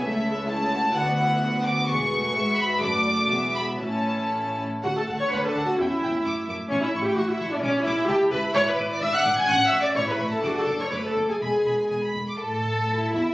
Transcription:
<<
  \new Staff \with { instrumentName = "Violin section" } { \time 2/4 \key a \major \tempo 4 = 128 e''4 a''4 | fis''4. d'''8 | cis'''4. b''8 | d'''4. b''8 |
a''4. r8 | \key d \major fis''8 fis''8 fis''8 fis''8 | g''8 g''8 d'''8 d'''8 | cis'''8 cis'''8 cis'''8 cis'''8 |
d'''8 d'''8 a''8 a''8 | \key e \mixolydian d'''8 d'''8 d'''8 d'''8 | cis'''8 cis'''8 cis'''8 cis'''8 | d'''8 d'''8 d'''8 d'''8 |
b''8 b''8 gis''16 b''8 d'''16 | a'4. e'8 | }
  \new Staff \with { instrumentName = "Violin section" } { \time 2/4 \key a \major << { cis''2 | b'2 | b'4 e''4 | d''8 d''8 e''4 |
cis''4. r8 | \key d \major fis''16 a''8 cis'''16 b''16 a''8 fis''16 | e''4. r8 | cis''16 e''8 g''16 fis''16 e''8 d''16 |
cis''8 e''8 g''8 b''8 | \key e \mixolydian cis'''16 b''8 d'''16 e'''16 fis'''8 gis'''16 | \tuplet 3/2 { fis'''8 e'''8 d'''8 } cis'''16 b''8 a''16 | fis''16 a''8 cis'''16 b''16 a''8 gis''16 |
gis''4 r4 | a''4. e''8 | } \\ { a'4 gis'8 fis'8 | fis'2 | gis'4 b'8 b'8 | a'4 gis'8 gis'8 |
a'4. r8 | r2 | r2 | r2 |
r2 | r2 | r2 | r2 |
r2 | r2 | } >> }
  \new Staff \with { instrumentName = "Viola section" } { \time 2/4 \key a \major << { e'4 e'4 | d'8 e'8 fis'4~ | fis'2~ | fis'4 fis'4 |
e'4. r8 | \key d \major fis'16 a'8 cis''16 b'16 a'8 fis'16 | e'4. r8 | cis'16 e'8 g'16 fis'16 e'8 d'16 |
cis'8 e'8 g'8 b'8 | \key e \mixolydian cis''16 b'8 d''16 e''16 fis''8 gis''16 | \tuplet 3/2 { fis''8 e''8 d''8 } cis''16 b'8 a'16 | fis'16 a'8 cis''16 b'16 a'8 gis'16 |
gis'4 r4 | r4 e'4 | } \\ { a8 gis8 a4 | b2 | b8 a8 gis4 | a4 b4 |
cis'4. r8 | r2 | r2 | r2 |
r2 | r2 | r2 | r2 |
r2 | r2 | } >> }
  \new Staff \with { instrumentName = "Cello section" } { \time 2/4 \key a \major cis2 | d2 | e,4 gis,4 | fis,4 e,4 |
a,4. r8 | \key d \major a4 d'4 | cis'4 a4~ | a2 |
gis4 e'4~ | \key e \mixolydian e'4 d'4 | cis'4 e'4 | d'4 a4 |
gis4. r8 | a'4. e'8 | }
  \new Staff \with { instrumentName = "Double bass section" } { \clef bass \time 2/4 \key a \major cis,2 | d,2 | e,,4 gis,,4 | fis,,4 e,,4 |
a,,4. r8 | \key d \major d,8 d,8 d,8 d,8 | e,8 e,8 fis,8 fis,8 | a,,8 a,,8 a,,8 a,,8 |
b,,8 b,,8 cis,8 cis,8 | \key e \mixolydian gis,,8 gis,,8 gis,,8 gis,,8 | a,,8 a,,8 a,,8 a,,8 | fis,,8 fis,,8 fis,,8 fis,,8 |
e,,8 e,,8 e,,8 e,,8 | a,4. e,8 | }
>>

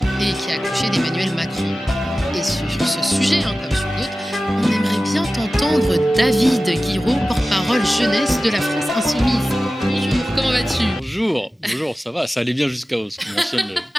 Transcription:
<<
  \new Staff \with { instrumentName = "Sitar" } { \time 6/8 \key c \lydian \tempo 4. = 65 fis'4 g'8 fis'4. | e'8 d'4 e'4 r8 | fis'4 g'8 b'4 r8 | a'2 r4 |
r8 g'8 fis'16 g'8. fis'8 e'16 d'16 | c'8 b8 a8 r4. | }
  \new Staff \with { instrumentName = "Overdriven electric guitar" } { \clef bass \time 6/8 \key c \lydian <c e g c' g'>2~ <c e g c' g'>8 <c e g c' g'>8 | <c e g c' g'>2~ <c e g c' g'>8 <c e g c' g'>8 | <g, d g b d' g'>2~ <g, d g b d' g'>8 <g, d g b d' g'>8 | <d fis a d' fis'>2~ <d fis a d' fis'>8 <d fis a d' fis'>8 |
d4 d'8 d8 d'8 fis'8 | c4 c'8 e8 c'8 g'8 | }
  \new Staff \with { instrumentName = "Fingered electric bass" } { \clef bass \time 6/8 \key c \lydian c,8 r8. c4~ c16 g,16 r16 | c,16 e,8 r16 a,,8 r8 g,8 a,,16 r16 | g,,8 r8. g,4~ g,16 c,16 r16 | d,16 fis,8 r16 c,8 r8 a,,8 c,16 r16 |
d,8 r16 d,8 r16 d,16 r16 d8 r16 d,16 | c,8 g,16 r16 g,8 r16 a,,8. e,16 r16 | }
  \new DrumStaff \with { instrumentName = "Drums" } \drummode { \time 6/8 <cymc bd>8 hh8 hh8 <hh sn>8 hh8 hh8 | <hh bd>8 <hh bd>8 hh8 <hh sn>8 hh8 hh8 | <hh bd>8 hh8 hh8 <hh sn>8 hh8 hh8 | <hh bd>8 <hh bd>8 hh8 <hh sn>8 hh8 sn16 tomfh16 |
<cymc bd>8 cymr8 cymr8 <bd cymr sn>8 cymr8 cymr8 | <bd cymr>8 cymr8 cymr8 <bd cymr sn>8 cymr8 cymr8 | }
>>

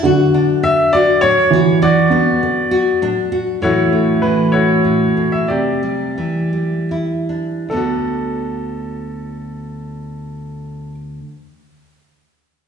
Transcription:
<<
  \new Staff \with { instrumentName = "Grand piano" } { \time 3/4 \key d \major \tempo 4 = 91 << { r4 e''8 d''8 cis''4 | d''2 r4 | cis''4 b'8 cis''4~ cis''16 e''16 | d''2 r4 |
a'2.~ | a'2. | } \\ { r2. | fis'2 r4 | <e' fis'>4. <e' fis'>4. | g'2 r4 |
r2. | r2. | } >> }
  \new Staff \with { instrumentName = "Nylon-string guitar" } { \time 3/4 \key d \major << { fis'8 d'4 fis'8 d'8 fis'8 | fis'8 d'4 fis'8 d'8 fis'8 | <e a cis' fis'>8 a4 a4. | r8 g4 g8 e'8 d'8 |
<d b d' fis'>2.~ | <d b d' fis'>2. | } \\ { d,4 d4 a,4 | d,4 d4 a,4 | a,4 e4 a,8 b,8 | c4 e2 |
d,2.~ | d,2. | } >> }
  \new Staff \with { instrumentName = "Felt piano" } { \clef bass \time 3/4 \key d \major d2~ d8 e8~ | e8 b2~ b8 | r2. | r2. |
r2. | r2. | }
>>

